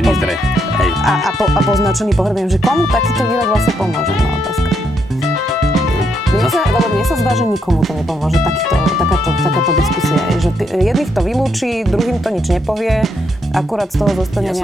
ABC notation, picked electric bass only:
X:1
M:4/4
L:1/16
Q:1/4=116
K:Ador
V:1 name="Picked electric bass" clef=bass
D,,2 z C,, z A,,, z D,, D, z2 D, C, z _B,,, z | A,,,2 z G,,, z A,,, z A,,, A,, z2 A,, z A,, z G,, | D,,2 z E,, z D,, z C, D, z2 D, D,, z _B,,, z | A,,,2 z G,,, z A,,, z A,,, A,, z2 A,, z E,, z ^D,, |
D,,2 z C,, z E,, z D,, D, C, z D,, z D, z _B,,, | A,,,2 z G,,, z A,,, z A,,, A,, z2 A,, z E,, z ^D,, | D,,2 z C,, z E,, z D,, D, z2 D, D,, z _B,,, z |]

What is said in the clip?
to je a, Hej. a, a, po, a poznačený pohľadom, že komu takýto výrok vlastne pomôže? otázka. Mne sa, lebo mne sa zdá, že nikomu to nepomôže, takýto, takáto, takáto diskusia. Je, že t- jedných to vylúči, druhým to nič nepovie, akurát z toho zostane ja nejaký...